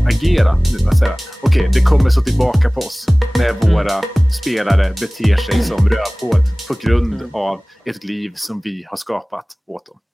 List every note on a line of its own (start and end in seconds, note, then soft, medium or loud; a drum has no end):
0.00 0.14 A1 loud
0.11 open hi-hat loud
0.24 0.37 E1 medium
0.24 closed hi-hat soft
0.38 kick loud
0.38 closed hi-hat medium
0.52 0.68 E1 medium
0.65 open hi-hat medium
0.79 0.87 E1 medium
0.79 closed hi-hat soft
0.92 kick loud
0.92 closed hi-hat medium
1.05 cross-stick medium
1.05 closed hi-hat soft
1.19 open hi-hat medium
1.33 closed hi-hat soft
1.46 kick loud
1.46 closed hi-hat medium
1.60 2.19 B1 medium
1.60 cross-stick medium
1.73 open hi-hat medium
1.87 closed hi-hat soft
2.00 kick loud
2.00 closed hi-hat medium
2.14 closed hi-hat soft
2.27 2.44 A1 medium
2.27 open hi-hat medium
2.41 closed hi-hat soft
2.54 kick medium
2.54 closed hi-hat medium
2.81 open hi-hat medium
2.95 closed hi-hat soft
3.08 kick loud
3.08 closed hi-hat medium
3.22 cross-stick medium
3.22 closed hi-hat soft
3.35 kick medium
3.35 cross-stick medium
3.35 open hi-hat loud
3.49 closed hi-hat soft
3.62 kick loud
3.62 closed hi-hat medium
3.89 open hi-hat medium
4.03 cross-stick medium
4.03 closed hi-hat soft
4.16 kick loud
4.16 closed hi-hat medium
4.30 closed hi-hat soft
4.43 open hi-hat medium
4.57 closed hi-hat soft
4.70 kick loud
4.70 closed hi-hat medium
4.84 closed hi-hat soft
4.97 open hi-hat medium
5.11 closed hi-hat soft
5.24 kick loud
5.24 closed hi-hat medium
5.38 cross-stick medium
5.38 closed hi-hat soft
5.51 kick medium
5.51 cross-stick medium
5.51 open hi-hat loud
5.65 closed hi-hat soft
5.78 kick loud
5.78 closed hi-hat medium
5.92 cross-stick medium
5.92 closed hi-hat soft
6.05 open hi-hat medium
6.19 closed hi-hat soft
6.32 kick loud
6.32 closed hi-hat medium
6.46 closed hi-hat soft
6.59 open hi-hat medium
6.73 closed hi-hat soft
6.86 kick medium
6.86 floor tom medium